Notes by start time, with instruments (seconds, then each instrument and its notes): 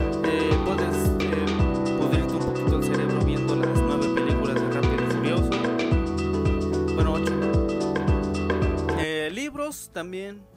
Already playing: analog synth pad E2 D3 G3 F#4, tine electric piano G3 D4 E4 F#4 A4 B4 D5
0.12 shaker
0.23 tine electric piano G3 D4 E4 F#4 B4 B5, cross-stick, shaker
0.39 high agogo, shaker
0.50 tine electric piano G3 D4 E4 F#4 A4 G5, kick, snare, shaker
0.66 high agogo, shaker
0.78 tine electric piano E5, cross-stick, shaker
0.92 tine electric piano G3 D4 E4 F#4 B4, high agogo, shaker
1.05 tine electric piano D5, kick, shaker
1.20 snare, high agogo, shaker
1.31 tine electric piano G3 D4 E4 F#4 D5, cross-stick, shaker
1.47 snare, shaker
1.58 tine electric piano C3 G3 D4 E4 F#4 B4, analog synth pad C3 G3 C4 D4 E4, kick, high agogo, shaker
1.74 shaker
1.86 high agogo, shaker
2.00 tine electric piano C3 G3 D4 E4 F#4 C5, shaker
2.13 kick, high agogo, low woodblock, shaker
2.29 shaker
2.39 tine electric piano C3 G3 D4 E4 F#4 B4, shaker
2.55 high agogo, shaker
2.66 tine electric piano C3 G3 D4 E4 F#4 A4, kick, shaker
2.82 high agogo, shaker
2.94 cross-stick, shaker
3.08 tine electric piano C3 G3 D4 E4 F#4 D5, high agogo, shaker
3.21 kick, shaker
3.36 high agogo, shaker
3.47 tine electric piano C3 G3 D4 E4 F#4 B4, shaker
3.63 cross-stick, shaker
3.74 analog synth pad B2 F#3 A3, tine electric piano A3 B3 E4 F#4 B4, kick, high agogo, shaker
3.90 shaker
4.02 high agogo, shaker
4.16 tine electric piano A3 B3 E4 F#4 B4, cross-stick, shaker
4.29 kick, high agogo, low woodblock, shaker
4.45 shaker
4.56 tine electric piano A3 B3 E4 F#4 B4, cross-stick, shaker
4.72 high agogo, shaker
4.83 tine electric piano A3 B3 E4 F#4 B4, kick, snare, shaker
4.98 cross-stick, high agogo, shaker
5.10 cross-stick, shaker
5.25 tine electric piano A3 B3 E4 F#4 D5, high agogo, shaker
5.37 kick, shaker
5.52 snare, high agogo, shaker
5.64 tine electric piano A3 B3 E4 F#4 A4, cross-stick, shaker
5.79 snare, shaker
5.91 analog synth pad E2 D3 G3 F#4, tine electric piano G3 D4 E4 F#4 B4, kick, high agogo, shaker
6.07 shaker
6.18 high agogo, shaker
6.33 tine electric piano G3 D4 E4 F#4 A4, shaker
6.46 kick, high agogo, low woodblock, shaker
6.61 shaker
6.72 tine electric piano G3 D4 E4 F#4 B4, shaker
6.88 high agogo, shaker
6.99 tine electric piano G3 D4 E4 F#4 B4, kick, shaker
7.15 high agogo, shaker
7.27 cross-stick, shaker
7.41 tine electric piano G3 D4 E4 F#4 A4, high agogo, shaker
7.54 kick, shaker
7.69 high agogo, shaker
7.80 tine electric piano G3 D4 E4 F#4 D5, shaker
7.96 cross-stick, shaker
8.07 tine electric piano G3 D4 E4 F#4 B4, kick, high agogo, shaker
8.23 shaker
8.34 high agogo, shaker
8.49 tine electric piano G3 D4 E4 F#4 D5, cross-stick, shaker
8.62 kick, high agogo, low woodblock, shaker
8.78 shaker
8.88 tine electric piano G3 D4 E4 F#4 A4, cross-stick, shaker